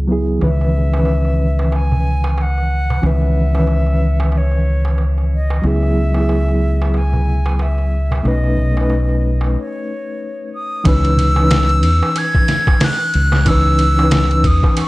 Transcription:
Already playing: fingered electric bass C#2, reed electric piano F#3 B3 E4 G#4
0.07 reed electric piano F#3 B3 E4
0.12 reed electric piano G#4
0.39 fingered electric bass C#2, reed electric piano D#3 E3 C#4, darbuka tek
0.44 reed electric piano B4, flute E5
0.61 darbuka tek
0.89 reed electric piano E3 C#4
0.94 reed electric piano D#3, darbuka tek
0.99 reed electric piano B4
1.05 darbuka tek
1.25 darbuka tek
1.59 darbuka tek
1.72 flute G#5, darbuka tek
1.92 darbuka tek, darbuka dum
2.24 darbuka tek
2.38 darbuka tek
2.42 flute F#5
2.58 darbuka tek
2.90 darbuka tek, darbuka dum
3.02 fingered electric bass C#2, reed electric piano D#3 E3 C#4, darbuka tek
3.06 reed electric piano B4, flute E5
3.22 darbuka tek
3.50 reed electric piano E3 C#4
3.55 reed electric piano D#3, darbuka tek
3.59 reed electric piano B4
3.67 darbuka tek
3.86 darbuka tek
4.20 darbuka tek
4.32 darbuka tek
4.38 flute C#5
4.51 darbuka tek
4.85 darbuka tek
4.98 darbuka tek
5.18 darbuka tek
5.35 flute D#5
5.50 darbuka tek
5.62 fingered electric bass C#2, reed electric piano F#3 B3 E4, darbuka tek
5.67 reed electric piano G#4, flute E5
5.83 darbuka tek
6.10 reed electric piano F#3 B3
6.14 reed electric piano E4, darbuka tek
6.20 reed electric piano G#4
6.29 darbuka tek
6.48 darbuka tek
6.82 darbuka tek
6.94 flute G#5, darbuka tek
7.13 darbuka tek, darbuka dum
7.46 darbuka tek
7.59 flute E5, darbuka tek
7.78 darbuka tek
8.11 darbuka tek, darbuka dum
8.23 fingered electric bass B1, reed electric piano A3 C#4 D#4, darbuka tek
8.28 reed electric piano B4, flute D#5
8.44 darbuka tek
8.57 darbuka dum
8.72 reed electric piano A3 C#4
8.77 reed electric piano D#4 B4, darbuka tek
8.90 darbuka tek
9.09 darbuka tek
9.41 darbuka tek
9.58 flute C#5
10.55 flute D#6
10.84 fingered electric bass C#2, reed electric piano E3 C#4 D#4, flute E6, kick, ride, darbuka tek
10.88 reed electric piano B4
11.04 ride, darbuka tek
11.17 ride, darbuka dum
11.34 reed electric piano E3 C#4, darbuka tek
11.40 reed electric piano D#4 B4
11.51 snare, ride, darbuka tek
11.69 ride, darbuka tek
11.83 fingered electric bass E2, ride
12.03 darbuka tek
12.16 flute G#6, ride, darbuka tek
12.35 kick, darbuka tek
12.48 snare, ride
12.67 kick, darbuka tek
12.80 flute F#6, snare, open hi-hat, darbuka tek
13.00 darbuka tek
13.14 fingered electric bass C#2, ride
13.32 snare, darbuka tek
13.46 reed electric piano E3 C#4 D#4, flute E6, kick, ride, darbuka tek
13.51 reed electric piano B4
13.66 darbuka tek
13.79 ride
13.94 reed electric piano E3 C#4
13.99 reed electric piano D#4, darbuka tek
14.03 reed electric piano B4
14.11 snare, ride, darbuka tek
14.31 ride, darbuka tek
14.44 fingered electric bass E2, flute D#6, kick, ride
14.63 kick, darbuka tek
14.77 flute C#6, ride, darbuka tek

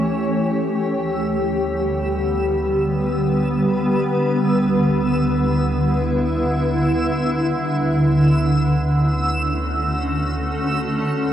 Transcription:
Already playing: synth drone D2, ambient pad E3 A3 C#4 G4 C#5, synth texture E6
0.53 synth drone D2, ambient pad D3
0.65 ambient pad G3
0.98 ambient pad B3
1.47 ambient pad B4
4.02 synth drone D2
4.63 ambient pad E4
7.47 synth drone D2
7.84 ambient pad A3 C#4
8.69 ambient pad F#4
9.09 ambient pad A4
10.94 synth drone D2, ambient pad E3

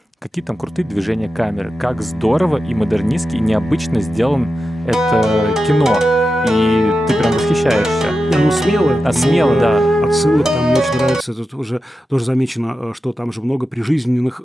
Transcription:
0.36 cello E2
4.93 bouzouki B3, ney B4
5.23 bouzouki A3, ney A4
5.56 bouzouki G#3, ney G#4
5.85 cello E2, bouzouki B3, ney B4
5.94 bouzouki C#4
6.01 bouzouki B3
6.47 bouzouki A3, ney A4
7.09 bouzouki G#3, ney G#4
7.16 ney A4
7.23 bouzouki G#3, ney G#4
7.32 bouzouki F#3
7.38 bouzouki G#3
7.70 bouzouki A3, ney A4
7.77 ney B4
7.85 bouzouki A3, ney A4
8.01 bouzouki G#3, ney G#4
8.08 ney F#4
8.16 ney G#4
8.24 ney G#4
8.32 bouzouki F#3, ney F#4
8.56 bouzouki F#3
8.62 bouzouki G#3, ney G#4
9.16 bouzouki A3
9.22 bouzouki G#3, ney G#4
10.46 bouzouki D#4, ney D#5
10.75 bouzouki C#4, ney C#5
10.84 bouzouki C#4
10.92 bouzouki C#4
10.99 bouzouki C#4, ney C#5
11.08 bouzouki C#4, ney B4
11.15 bouzouki C#4

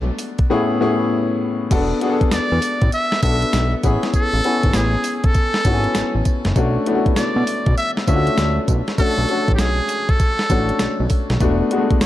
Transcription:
Already playing: analog synth bass B1, grand piano A3 B3 D4 F#4
0.19 open hi-hat, tambourine
0.39 kick, closed hi-hat
0.50 grand piano A2 B3 C#4 E4 G#4
0.81 grand piano A2 B3 C#4 E4 G#4
1.71 analog synth bass E1, grand piano B3 D4 F#4 A4, kick, closed hi-hat, crash, tambourine
2.01 grand piano B3 D4 F#4 G#4, closed hi-hat
2.10 grand piano A4
2.21 analog synth bass E2, kick, closed hi-hat
2.31 analog synth bass E2, muted trumpet D5, snare, closed hi-hat, tambourine
2.52 analog synth bass E2
2.62 open hi-hat, tambourine
2.81 analog synth bass A1, kick, closed hi-hat
2.92 muted trumpet E5, closed hi-hat, tambourine
3.12 snare
3.22 analog synth bass B1, grand piano B3 D4 F#4 A4, muted trumpet E5, kick, closed hi-hat, tambourine
3.42 closed hi-hat
3.53 analog synth bass B1, snare, closed hi-hat, tambourine
3.83 analog synth bass A1, grand piano B3 C#4 E4 G#4, kick, closed hi-hat, tambourine
4.03 snare, closed hi-hat
4.14 muted trumpet A4, kick, closed hi-hat, tambourine
4.33 analog synth bass A1
4.44 grand piano B3 C#4 E4 G#5, closed hi-hat
4.63 analog synth bass G#1, kick, closed hi-hat
4.73 analog synth bass A1, muted trumpet G#4, snare, closed hi-hat, tambourine
5.04 open hi-hat, tambourine
5.16 muted trumpet G#4
5.24 muted trumpet A4, kick, closed hi-hat
5.34 kick, closed hi-hat, tambourine
5.54 snare
5.65 analog synth bass G#1, grand piano B3 C#4 E4 F#4, kick, closed hi-hat, tambourine
5.73 grand piano G#5
5.84 closed hi-hat
5.95 analog synth bass A1, snare, closed hi-hat, tambourine
6.15 analog synth bass A1
6.25 kick, closed hi-hat, tambourine
6.45 analog synth bass F#1, snare, closed hi-hat
6.56 analog synth bass B1, grand piano A3 C#4 D4 F#4, kick, closed hi-hat, tambourine
6.86 grand piano A3 B3 D4 E4, closed hi-hat
6.94 grand piano F#4
7.06 analog synth bass B2, kick, closed hi-hat
7.16 analog synth bass B2, muted trumpet D5, snare, closed hi-hat, tambourine
7.36 analog synth bass B2
7.47 open hi-hat, tambourine
7.66 analog synth bass B1, kick, closed hi-hat
7.78 muted trumpet E5, closed hi-hat, tambourine
7.97 snare
8.07 analog synth bass D2, grand piano A3 C#4 D4 F4, muted trumpet E5, kick, closed hi-hat, tambourine
8.15 grand piano F#4
8.27 closed hi-hat
8.38 analog synth bass D2, snare, closed hi-hat, tambourine
8.68 analog synth bass B1, kick, closed hi-hat, tambourine
8.88 snare, closed hi-hat
8.98 grand piano A3 C#4 D4 F#4, muted trumpet A4, kick, closed hi-hat, tambourine
9.18 analog synth bass B1
9.29 grand piano A3 C#4 D4 F#4, closed hi-hat
9.48 analog synth bass A1, kick, closed hi-hat
9.55 muted trumpet G4, snare, closed hi-hat
9.59 analog synth bass B1, muted trumpet G#4, tambourine
9.89 open hi-hat, tambourine
10.09 muted trumpet A4, kick, closed hi-hat
10.20 kick, closed hi-hat, tambourine
10.39 snare
10.50 analog synth bass A1, grand piano A3 C#4 D4 F#4, kick, closed hi-hat, tambourine
10.69 closed hi-hat
10.79 analog synth bass B1, snare, closed hi-hat, tambourine
11.00 analog synth bass B1
11.10 kick, open hi-hat, tambourine
11.30 analog synth bass B1, snare, closed hi-hat
11.40 analog synth bass E1, grand piano A3 B3 D4 F#4, kick, closed hi-hat, tambourine
11.71 grand piano G#3 B3 D4 F#4, closed hi-hat
11.77 grand piano A3
11.91 analog synth bass E2, kick, closed hi-hat
12.01 analog synth bass E2, muted trumpet D5, snare, closed hi-hat, tambourine

